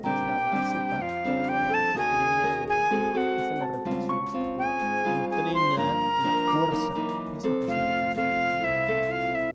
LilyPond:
<<
  \new Staff \with { instrumentName = "Grand piano" } { \time 4/4 \key bes \lydian \tempo 4 = 126 bes''2~ bes''8 r4. | r2. r8 a''8~ | a''8 des'''2~ des'''8 r4 | r4. d'''4 r4. |
r1 | }
  \new Staff \with { instrumentName = "Flute" } { \time 4/4 \key bes \lydian g''2 f''4 g''8 a''8 | aes''4. aes''4 ges''4 r8 | r4. aes''4. aes''8 c'''8 | bes''2. r4 |
f''4 f''4 e''4 f''8 e''8 | }
  \new Staff \with { instrumentName = "Flute section" } { \time 4/4 \key bes \lydian g'2 f'4 g'8 a'8 | aes'4. aes'4 ges'4 r8 | r4. aes'4. aes'8 c''8 | bes'2. r4 |
f'4 f'4 e'4 f'8 e'8 | }
  \new Staff \with { instrumentName = "Nylon-string guitar" } { \time 4/4 \key bes \lydian << { <g c' d'>8 r8 <g c' d'>4 r8 <g c' d'>4. | <des' ges' bes'>8 r8 <des' ges' bes'>8 r8 <c' ges' a'>8 <c' ges' a'>4. | <g c' f'>8 r8 <c' f'>4. <g c' f'>4. | <f bes d'>8 r8 <f bes d'>8 r8 <e bes ees'>8 <e bes ees'>4 <c' a'>8~ |
<c' a'>4 <c' a'>4. <c' e' a'>4. | } \\ { bes,2 f2 | ees2 aes2 | des2 aes,2 | g,2 ges,2 |
f2 c2 | } >> }
  \new Staff \with { instrumentName = "Upright bass" } { \clef bass \time 4/4 \key bes \lydian bes,,2 f,2 | ees,2 aes,,2 | des,2 aes,,2 | g,,2 ges,,2 |
f,,2 c,2 | }
>>